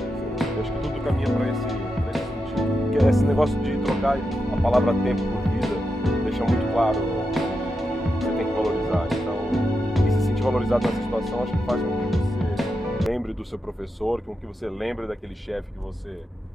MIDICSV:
0, 0, Header, 1, 5, 480
1, 0, Start_track
1, 0, Tempo, 869565
1, 1657, Time_signature, 4, 2, 24, 8
1, 7211, End_track
2, 0, Start_track
2, 0, Title_t, "String section"
2, 0, Program_c, 0, 48
2, 0, Note_on_c, 0, 66, 81
2, 0, Note_on_c, 0, 73, 68
2, 0, Note_on_c, 0, 76, 72
2, 0, Note_on_c, 0, 81, 80
2, 1636, Note_off_c, 0, 66, 0
2, 1637, Note_off_c, 0, 76, 0
2, 1638, Note_off_c, 0, 73, 0
2, 1660, Note_on_c, 0, 78, 69
2, 1661, Note_on_c, 0, 55, 76
2, 1661, Note_on_c, 0, 71, 66
2, 3560, Note_off_c, 0, 55, 0
2, 3560, Note_off_c, 0, 71, 0
2, 3578, Note_on_c, 0, 64, 72
2, 3579, Note_on_c, 0, 73, 76
2, 5478, Note_off_c, 0, 64, 0
2, 5479, Note_off_c, 0, 73, 0
2, 5507, Note_on_c, 0, 55, 69
2, 5508, Note_on_c, 0, 71, 64
2, 7211, Note_off_c, 0, 55, 0
2, 7211, Note_off_c, 0, 71, 0
2, 7211, Note_off_c, 0, 78, 0
2, 7211, Note_off_c, 0, 81, 0
2, 7211, End_track
3, 0, Start_track
3, 0, Title_t, "Synth keys"
3, 0, Program_c, 1, 88
3, 0, Control_c, 1, 64, 127
3, 0, Note_on_c, 1, 45, 75
3, 0, Note_on_c, 1, 59, 75
3, 0, Note_on_c, 1, 61, 62
3, 0, Note_on_c, 1, 64, 71
3, 0, Note_on_c, 1, 66, 101
3, 0, Note_on_c, 1, 67, 55
3, 0, Note_on_c, 1, 71, 67
3, 603, Note_off_c, 1, 45, 0
3, 605, Note_off_c, 1, 59, 0
3, 608, Note_off_c, 1, 61, 0
3, 611, Note_off_c, 1, 64, 0
3, 614, Note_off_c, 1, 66, 0
3, 691, Note_on_c, 1, 45, 73
3, 695, Note_on_c, 1, 59, 72
3, 700, Note_on_c, 1, 61, 62
3, 705, Note_on_c, 1, 64, 64
3, 710, Note_on_c, 1, 66, 90
3, 1348, Note_off_c, 1, 45, 0
3, 1350, Note_off_c, 1, 59, 0
3, 1352, Note_off_c, 1, 61, 0
3, 1355, Note_off_c, 1, 64, 0
3, 1357, Note_off_c, 1, 66, 0
3, 1406, Note_on_c, 1, 57, 72
3, 1410, Note_on_c, 1, 59, 60
3, 1414, Note_on_c, 1, 61, 68
3, 1420, Note_on_c, 1, 64, 60
3, 1424, Note_on_c, 1, 69, 86
3, 1630, Note_off_c, 1, 57, 0
3, 1631, Note_off_c, 1, 59, 0
3, 1633, Note_off_c, 1, 61, 0
3, 1636, Note_off_c, 1, 64, 0
3, 1638, Note_off_c, 1, 69, 0
3, 1653, Note_on_c, 1, 43, 85
3, 1656, Note_on_c, 1, 57, 80
3, 1661, Note_on_c, 1, 59, 83
3, 1664, Control_c, 1, 64, 0
3, 1665, Note_on_c, 1, 62, 76
3, 1668, Note_off_c, 1, 71, 0
3, 1669, Note_off_c, 1, 67, 0
3, 1671, Note_on_c, 1, 66, 88
3, 1767, Control_c, 1, 64, 127
3, 2526, Note_off_c, 1, 43, 0
3, 2528, Note_off_c, 1, 57, 0
3, 2530, Note_off_c, 1, 59, 0
3, 2532, Note_off_c, 1, 62, 0
3, 2535, Note_off_c, 1, 66, 0
3, 2610, Note_on_c, 1, 43, 78
3, 2614, Note_on_c, 1, 57, 69
3, 2620, Note_on_c, 1, 59, 82
3, 2625, Note_on_c, 1, 62, 68
3, 2630, Note_on_c, 1, 66, 85
3, 3267, Note_off_c, 1, 43, 0
3, 3269, Note_off_c, 1, 57, 0
3, 3272, Note_off_c, 1, 59, 0
3, 3275, Note_off_c, 1, 62, 0
3, 3277, Note_off_c, 1, 66, 0
3, 3329, Note_on_c, 1, 43, 75
3, 3334, Note_on_c, 1, 57, 62
3, 3341, Note_on_c, 1, 59, 62
3, 3343, Note_on_c, 1, 62, 56
3, 3349, Note_on_c, 1, 66, 94
3, 3551, Note_off_c, 1, 43, 0
3, 3554, Note_off_c, 1, 57, 0
3, 3557, Note_off_c, 1, 59, 0
3, 3558, Note_off_c, 1, 62, 0
3, 3561, Note_off_c, 1, 66, 0
3, 3580, Note_on_c, 1, 59, 88
3, 3583, Control_c, 1, 64, 0
3, 3586, Note_on_c, 1, 60, 55
3, 3594, Note_on_c, 1, 64, 77
3, 3600, Note_on_c, 1, 66, 87
3, 3624, Note_on_c, 1, 61, 71
3, 3627, Note_off_c, 1, 60, 0
3, 3684, Control_c, 1, 64, 127
3, 4449, Note_off_c, 1, 59, 0
3, 4456, Note_off_c, 1, 64, 0
3, 4459, Note_off_c, 1, 66, 0
3, 4471, Note_off_c, 1, 61, 0
3, 4535, Note_on_c, 1, 59, 80
3, 4540, Note_on_c, 1, 61, 69
3, 4549, Note_on_c, 1, 64, 71
3, 4554, Note_on_c, 1, 69, 78
3, 5190, Note_off_c, 1, 59, 0
3, 5192, Note_off_c, 1, 61, 0
3, 5197, Note_off_c, 1, 64, 0
3, 5199, Note_off_c, 1, 69, 0
3, 5250, Note_on_c, 1, 59, 72
3, 5256, Note_on_c, 1, 61, 73
3, 5264, Note_on_c, 1, 64, 63
3, 5270, Note_on_c, 1, 66, 83
3, 5471, Note_off_c, 1, 59, 0
3, 5474, Note_off_c, 1, 61, 0
3, 5478, Note_off_c, 1, 64, 0
3, 5481, Note_off_c, 1, 66, 0
3, 5494, Note_on_c, 1, 57, 85
3, 5501, Note_on_c, 1, 59, 73
3, 5505, Control_c, 1, 64, 0
3, 5505, Note_on_c, 1, 62, 71
3, 5513, Note_on_c, 1, 66, 80
3, 5617, Control_c, 1, 64, 127
3, 6366, Note_off_c, 1, 57, 0
3, 6370, Note_off_c, 1, 59, 0
3, 6372, Note_off_c, 1, 62, 0
3, 6376, Note_off_c, 1, 66, 0
3, 6452, Note_on_c, 1, 57, 72
3, 6460, Note_on_c, 1, 59, 63
3, 6467, Note_on_c, 1, 62, 69
3, 6472, Note_on_c, 1, 66, 86
3, 6944, Note_on_c, 1, 73, 61
3, 6945, Note_off_c, 1, 66, 0
3, 6946, Note_on_c, 1, 69, 55
3, 7085, Note_off_c, 1, 73, 0
3, 7086, Note_off_c, 1, 69, 0
3, 7088, Note_on_c, 1, 74, 57
3, 7092, Note_on_c, 1, 71, 57
3, 7108, Note_off_c, 1, 57, 0
3, 7112, Note_off_c, 1, 59, 0
3, 7116, Note_off_c, 1, 62, 0
3, 7211, Note_off_c, 1, 71, 0
3, 7211, Note_off_c, 1, 74, 0
3, 7211, End_track
4, 0, Start_track
4, 0, Title_t, "Upright bass"
4, 0, Program_c, 2, 32
4, 0, Note_on_c, 2, 33, 98
4, 196, Note_off_c, 2, 33, 0
4, 607, Note_on_c, 2, 30, 72
4, 688, Note_off_c, 2, 30, 0
4, 1091, Note_on_c, 2, 33, 72
4, 1170, Note_off_c, 2, 33, 0
4, 1416, Note_on_c, 2, 32, 85
4, 1636, Note_off_c, 2, 32, 0
4, 1656, Note_on_c, 2, 31, 97
4, 2114, Note_off_c, 2, 31, 0
4, 2529, Note_on_c, 2, 30, 76
4, 2609, Note_off_c, 2, 30, 0
4, 3014, Note_on_c, 2, 33, 80
4, 3092, Note_off_c, 2, 33, 0
4, 3338, Note_on_c, 2, 34, 94
4, 3557, Note_off_c, 2, 34, 0
4, 3580, Note_on_c, 2, 33, 90
4, 4036, Note_off_c, 2, 33, 0
4, 4449, Note_on_c, 2, 30, 67
4, 4529, Note_off_c, 2, 30, 0
4, 4935, Note_on_c, 2, 33, 76
4, 5012, Note_off_c, 2, 33, 0
4, 5264, Note_on_c, 2, 32, 95
4, 5480, Note_off_c, 2, 32, 0
4, 5499, Note_on_c, 2, 31, 106
4, 5956, Note_off_c, 2, 31, 0
4, 6370, Note_on_c, 2, 31, 71
4, 6450, Note_off_c, 2, 31, 0
4, 6459, Note_on_c, 2, 43, 82
4, 6699, Note_on_c, 2, 31, 85
4, 6707, Note_off_c, 2, 43, 0
4, 6917, Note_off_c, 2, 31, 0
4, 7091, Note_on_c, 2, 35, 70
4, 7170, Note_off_c, 2, 35, 0
4, 7178, Note_on_c, 2, 34, 90
4, 7211, Note_off_c, 2, 34, 0
4, 7211, End_track
5, 0, Start_track
5, 0, Title_t, "Drums"
5, 209, Note_on_c, 9, 42, 70
5, 220, Note_on_c, 9, 54, 62
5, 225, Note_on_c, 9, 38, 112
5, 264, Note_off_c, 9, 42, 0
5, 275, Note_off_c, 9, 54, 0
5, 280, Note_off_c, 9, 38, 0
5, 462, Note_on_c, 9, 42, 51
5, 517, Note_off_c, 9, 42, 0
5, 606, Note_on_c, 9, 36, 81
5, 661, Note_off_c, 9, 36, 0
5, 694, Note_on_c, 9, 42, 84
5, 750, Note_off_c, 9, 42, 0
5, 935, Note_on_c, 9, 42, 58
5, 990, Note_off_c, 9, 42, 0
5, 1089, Note_on_c, 9, 36, 78
5, 1144, Note_off_c, 9, 36, 0
5, 1177, Note_on_c, 9, 54, 51
5, 1187, Note_on_c, 9, 38, 101
5, 1190, Note_on_c, 9, 42, 80
5, 1232, Note_off_c, 9, 54, 0
5, 1242, Note_off_c, 9, 38, 0
5, 1245, Note_off_c, 9, 42, 0
5, 1420, Note_on_c, 9, 42, 53
5, 1475, Note_off_c, 9, 42, 0
5, 1655, Note_on_c, 9, 36, 99
5, 1656, Note_on_c, 9, 42, 74
5, 1710, Note_off_c, 9, 36, 0
5, 1711, Note_off_c, 9, 42, 0
5, 1911, Note_on_c, 9, 42, 55
5, 1966, Note_off_c, 9, 42, 0
5, 2128, Note_on_c, 9, 42, 82
5, 2139, Note_on_c, 9, 54, 63
5, 2144, Note_on_c, 9, 38, 108
5, 2183, Note_off_c, 9, 42, 0
5, 2195, Note_off_c, 9, 54, 0
5, 2199, Note_off_c, 9, 38, 0
5, 2381, Note_on_c, 9, 42, 57
5, 2437, Note_off_c, 9, 42, 0
5, 2527, Note_on_c, 9, 36, 83
5, 2582, Note_off_c, 9, 36, 0
5, 2616, Note_on_c, 9, 42, 68
5, 2671, Note_off_c, 9, 42, 0
5, 2858, Note_on_c, 9, 42, 63
5, 2914, Note_off_c, 9, 42, 0
5, 3011, Note_on_c, 9, 36, 89
5, 3066, Note_off_c, 9, 36, 0
5, 3100, Note_on_c, 9, 54, 60
5, 3108, Note_on_c, 9, 38, 97
5, 3111, Note_on_c, 9, 42, 78
5, 3155, Note_off_c, 9, 54, 0
5, 3164, Note_off_c, 9, 38, 0
5, 3166, Note_off_c, 9, 42, 0
5, 3336, Note_on_c, 9, 36, 64
5, 3344, Note_on_c, 9, 42, 58
5, 3391, Note_off_c, 9, 36, 0
5, 3399, Note_off_c, 9, 42, 0
5, 3577, Note_on_c, 9, 36, 104
5, 3579, Note_on_c, 9, 42, 65
5, 3632, Note_off_c, 9, 36, 0
5, 3634, Note_off_c, 9, 42, 0
5, 3829, Note_on_c, 9, 42, 56
5, 3885, Note_off_c, 9, 42, 0
5, 4049, Note_on_c, 9, 42, 77
5, 4063, Note_on_c, 9, 54, 63
5, 4064, Note_on_c, 9, 38, 112
5, 4104, Note_off_c, 9, 42, 0
5, 4118, Note_off_c, 9, 54, 0
5, 4120, Note_off_c, 9, 38, 0
5, 4298, Note_on_c, 9, 42, 49
5, 4354, Note_off_c, 9, 42, 0
5, 4447, Note_on_c, 9, 36, 82
5, 4502, Note_off_c, 9, 36, 0
5, 4532, Note_on_c, 9, 42, 72
5, 4587, Note_off_c, 9, 42, 0
5, 4774, Note_on_c, 9, 42, 65
5, 4829, Note_off_c, 9, 42, 0
5, 4932, Note_on_c, 9, 36, 85
5, 4987, Note_off_c, 9, 36, 0
5, 5022, Note_on_c, 9, 54, 58
5, 5030, Note_on_c, 9, 38, 105
5, 5033, Note_on_c, 9, 42, 75
5, 5077, Note_off_c, 9, 54, 0
5, 5086, Note_off_c, 9, 38, 0
5, 5089, Note_off_c, 9, 42, 0
5, 5264, Note_on_c, 9, 42, 50
5, 5319, Note_off_c, 9, 42, 0
5, 5498, Note_on_c, 9, 36, 100
5, 5499, Note_on_c, 9, 42, 73
5, 5553, Note_off_c, 9, 36, 0
5, 5554, Note_off_c, 9, 42, 0
5, 5750, Note_on_c, 9, 42, 57
5, 5805, Note_off_c, 9, 42, 0
5, 5970, Note_on_c, 9, 42, 78
5, 5980, Note_on_c, 9, 54, 54
5, 5986, Note_on_c, 9, 38, 115
5, 6025, Note_off_c, 9, 42, 0
5, 6036, Note_off_c, 9, 54, 0
5, 6041, Note_off_c, 9, 38, 0
5, 6219, Note_on_c, 9, 42, 52
5, 6274, Note_off_c, 9, 42, 0
5, 6367, Note_on_c, 9, 36, 82
5, 6422, Note_off_c, 9, 36, 0
5, 6455, Note_on_c, 9, 42, 78
5, 6510, Note_off_c, 9, 42, 0
5, 6624, Note_on_c, 9, 38, 30
5, 6679, Note_off_c, 9, 38, 0
5, 6695, Note_on_c, 9, 42, 68
5, 6696, Note_on_c, 9, 36, 83
5, 6750, Note_off_c, 9, 42, 0
5, 6752, Note_off_c, 9, 36, 0
5, 6850, Note_on_c, 9, 36, 88
5, 6905, Note_off_c, 9, 36, 0
5, 6939, Note_on_c, 9, 54, 53
5, 6950, Note_on_c, 9, 38, 108
5, 6953, Note_on_c, 9, 42, 72
5, 6994, Note_off_c, 9, 54, 0
5, 7005, Note_off_c, 9, 38, 0
5, 7009, Note_off_c, 9, 42, 0
5, 7175, Note_on_c, 9, 36, 70
5, 7183, Note_on_c, 9, 42, 56
5, 7211, Note_off_c, 9, 36, 0
5, 7211, Note_off_c, 9, 42, 0
5, 7211, End_track
0, 0, End_of_file